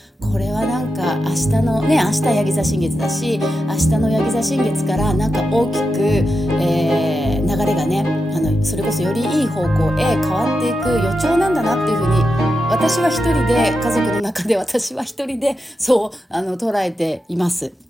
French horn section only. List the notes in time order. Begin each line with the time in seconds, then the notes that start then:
0.21 G#3 C4
2.61 G3 C#4
4.95 G#3 C4
10.04 G#3 D#4
10.47 G#3 D#4
11.23 G#3 D#4
11.63 G#3 D#4
12.40 G3 D#4
12.79 G3 D#4
13.54 G3 D#4
13.96 G3 D#4